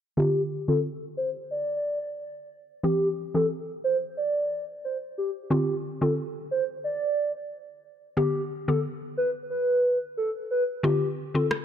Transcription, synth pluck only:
0, 0, Header, 1, 2, 480
1, 0, Start_track
1, 0, Tempo, 666667
1, 125, Time_signature, 4, 2, 24, 8
1, 8387, End_track
2, 0, Start_track
2, 0, Title_t, "Synth pluck"
2, 0, Program_c, 0, 84
2, 123, Note_on_c, 0, 50, 97
2, 125, Note_on_c, 0, 60, 89
2, 127, Note_on_c, 0, 65, 103
2, 460, Note_off_c, 0, 50, 0
2, 461, Note_off_c, 0, 60, 0
2, 463, Note_off_c, 0, 65, 0
2, 489, Note_on_c, 0, 50, 78
2, 491, Note_on_c, 0, 60, 67
2, 493, Note_on_c, 0, 65, 84
2, 629, Note_off_c, 0, 50, 0
2, 630, Note_off_c, 0, 60, 0
2, 631, Note_off_c, 0, 65, 0
2, 2041, Note_on_c, 0, 52, 91
2, 2044, Note_on_c, 0, 60, 88
2, 2046, Note_on_c, 0, 67, 104
2, 2379, Note_off_c, 0, 52, 0
2, 2381, Note_off_c, 0, 60, 0
2, 2382, Note_off_c, 0, 67, 0
2, 2408, Note_on_c, 0, 52, 79
2, 2411, Note_on_c, 0, 60, 69
2, 2412, Note_on_c, 0, 67, 85
2, 2548, Note_off_c, 0, 52, 0
2, 2550, Note_off_c, 0, 60, 0
2, 2550, Note_off_c, 0, 67, 0
2, 3963, Note_on_c, 0, 50, 94
2, 3964, Note_on_c, 0, 60, 91
2, 3967, Note_on_c, 0, 65, 107
2, 4300, Note_off_c, 0, 50, 0
2, 4301, Note_off_c, 0, 60, 0
2, 4302, Note_off_c, 0, 65, 0
2, 4329, Note_on_c, 0, 50, 75
2, 4332, Note_on_c, 0, 60, 70
2, 4334, Note_on_c, 0, 65, 84
2, 4469, Note_off_c, 0, 50, 0
2, 4470, Note_off_c, 0, 60, 0
2, 4471, Note_off_c, 0, 65, 0
2, 5881, Note_on_c, 0, 50, 93
2, 5882, Note_on_c, 0, 59, 87
2, 5885, Note_on_c, 0, 67, 104
2, 6219, Note_off_c, 0, 50, 0
2, 6220, Note_off_c, 0, 59, 0
2, 6221, Note_off_c, 0, 67, 0
2, 6250, Note_on_c, 0, 50, 74
2, 6250, Note_on_c, 0, 59, 68
2, 6253, Note_on_c, 0, 67, 84
2, 6389, Note_off_c, 0, 50, 0
2, 6389, Note_off_c, 0, 59, 0
2, 6391, Note_off_c, 0, 67, 0
2, 7800, Note_on_c, 0, 50, 95
2, 7803, Note_on_c, 0, 60, 85
2, 7805, Note_on_c, 0, 65, 105
2, 8139, Note_off_c, 0, 50, 0
2, 8140, Note_off_c, 0, 60, 0
2, 8141, Note_off_c, 0, 65, 0
2, 8168, Note_on_c, 0, 50, 73
2, 8171, Note_on_c, 0, 60, 67
2, 8172, Note_on_c, 0, 65, 87
2, 8308, Note_off_c, 0, 50, 0
2, 8310, Note_off_c, 0, 60, 0
2, 8310, Note_off_c, 0, 65, 0
2, 8387, End_track
0, 0, End_of_file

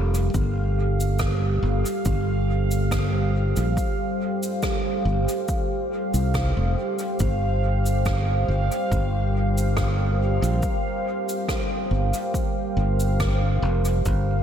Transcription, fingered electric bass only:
0, 0, Header, 1, 2, 480
1, 0, Start_track
1, 0, Key_signature, -2, "minor"
1, 0, Tempo, 857143
1, 192, Time_signature, 4, 2, 24, 8
1, 8077, End_track
2, 0, Start_track
2, 0, Title_t, "Fingered electric bass"
2, 0, Program_c, 0, 33
2, 0, Note_on_c, 0, 29, 96
2, 165, Note_off_c, 0, 29, 0
2, 192, Note_on_c, 0, 31, 91
2, 891, Note_off_c, 0, 31, 0
2, 910, Note_on_c, 0, 31, 78
2, 1024, Note_off_c, 0, 31, 0
2, 1151, Note_on_c, 0, 31, 82
2, 1975, Note_off_c, 0, 31, 0
2, 2000, Note_on_c, 0, 34, 82
2, 2099, Note_off_c, 0, 34, 0
2, 2830, Note_on_c, 0, 31, 73
2, 2943, Note_off_c, 0, 31, 0
2, 3438, Note_on_c, 0, 36, 74
2, 3648, Note_off_c, 0, 36, 0
2, 3679, Note_on_c, 0, 29, 75
2, 3778, Note_off_c, 0, 29, 0
2, 4033, Note_on_c, 0, 31, 89
2, 4731, Note_off_c, 0, 31, 0
2, 4751, Note_on_c, 0, 31, 74
2, 4864, Note_off_c, 0, 31, 0
2, 4992, Note_on_c, 0, 31, 82
2, 5815, Note_off_c, 0, 31, 0
2, 5837, Note_on_c, 0, 34, 87
2, 5937, Note_off_c, 0, 34, 0
2, 6669, Note_on_c, 0, 31, 79
2, 6783, Note_off_c, 0, 31, 0
2, 7150, Note_on_c, 0, 31, 78
2, 7609, Note_off_c, 0, 31, 0
2, 7630, Note_on_c, 0, 29, 97
2, 7844, Note_off_c, 0, 29, 0
2, 7871, Note_on_c, 0, 31, 94
2, 8077, Note_off_c, 0, 31, 0
2, 8077, End_track
0, 0, End_of_file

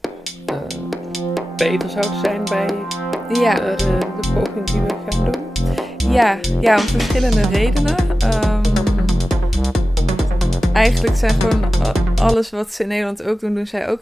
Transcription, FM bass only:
0, 0, Header, 1, 2, 480
1, 0, Start_track
1, 0, Tempo, 441176
1, 48, Time_signature, 4, 2, 24, 8
1, 13427, End_track
2, 0, Start_track
2, 0, Title_t, "FM bass"
2, 0, Program_c, 0, 39
2, 4128, Note_on_c, 0, 29, 96
2, 4310, Note_off_c, 0, 29, 0
2, 4609, Note_on_c, 0, 29, 79
2, 4790, Note_off_c, 0, 29, 0
2, 5089, Note_on_c, 0, 29, 89
2, 5270, Note_off_c, 0, 29, 0
2, 5568, Note_on_c, 0, 29, 100
2, 5750, Note_off_c, 0, 29, 0
2, 6048, Note_on_c, 0, 29, 99
2, 6229, Note_off_c, 0, 29, 0
2, 6528, Note_on_c, 0, 36, 96
2, 6709, Note_off_c, 0, 36, 0
2, 7008, Note_on_c, 0, 29, 87
2, 7190, Note_off_c, 0, 29, 0
2, 7489, Note_on_c, 0, 29, 103
2, 7670, Note_off_c, 0, 29, 0
2, 7969, Note_on_c, 0, 29, 97
2, 8150, Note_off_c, 0, 29, 0
2, 8448, Note_on_c, 0, 29, 76
2, 8630, Note_off_c, 0, 29, 0
2, 8929, Note_on_c, 0, 29, 89
2, 9110, Note_off_c, 0, 29, 0
2, 9409, Note_on_c, 0, 29, 98
2, 9590, Note_off_c, 0, 29, 0
2, 9889, Note_on_c, 0, 29, 95
2, 10070, Note_off_c, 0, 29, 0
2, 10368, Note_on_c, 0, 36, 95
2, 10550, Note_off_c, 0, 36, 0
2, 10848, Note_on_c, 0, 29, 86
2, 11030, Note_off_c, 0, 29, 0
2, 11327, Note_on_c, 0, 29, 102
2, 11509, Note_off_c, 0, 29, 0
2, 11808, Note_on_c, 0, 29, 101
2, 11990, Note_off_c, 0, 29, 0
2, 12289, Note_on_c, 0, 29, 82
2, 12470, Note_off_c, 0, 29, 0
2, 12768, Note_on_c, 0, 29, 86
2, 12950, Note_off_c, 0, 29, 0
2, 13248, Note_on_c, 0, 29, 102
2, 13427, Note_off_c, 0, 29, 0
2, 13427, End_track
0, 0, End_of_file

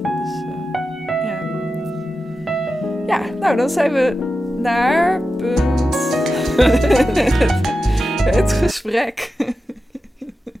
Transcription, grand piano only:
0, 0, Header, 1, 2, 480
1, 0, Start_track
1, 0, Tempo, 689655
1, 35, Time_signature, 4, 2, 24, 8
1, 6064, End_track
2, 0, Start_track
2, 0, Title_t, "Grand piano"
2, 0, Program_c, 0, 0
2, 34, Note_on_c, 0, 80, 80
2, 518, Note_on_c, 0, 78, 78
2, 529, Note_off_c, 0, 80, 0
2, 740, Note_off_c, 0, 78, 0
2, 755, Note_on_c, 0, 76, 79
2, 1710, Note_off_c, 0, 76, 0
2, 1720, Note_on_c, 0, 76, 72
2, 1860, Note_on_c, 0, 75, 54
2, 1861, Note_off_c, 0, 76, 0
2, 2549, Note_off_c, 0, 75, 0
2, 4127, Note_on_c, 0, 73, 74
2, 4264, Note_off_c, 0, 73, 0
2, 4264, Note_on_c, 0, 75, 90
2, 4577, Note_off_c, 0, 75, 0
2, 4605, Note_on_c, 0, 76, 85
2, 4824, Note_off_c, 0, 76, 0
2, 4844, Note_on_c, 0, 78, 84
2, 5208, Note_off_c, 0, 78, 0
2, 5219, Note_on_c, 0, 78, 87
2, 5253, Note_off_c, 0, 78, 0
2, 5323, Note_on_c, 0, 80, 94
2, 5672, Note_off_c, 0, 80, 0
2, 5703, Note_on_c, 0, 76, 83
2, 5738, Note_off_c, 0, 76, 0
2, 5807, Note_on_c, 0, 75, 73
2, 6064, Note_off_c, 0, 75, 0
2, 6064, End_track
0, 0, End_of_file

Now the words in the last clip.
Dus eh, ja. ja. Ja. nou dan zijn we naar punt. het gesprek.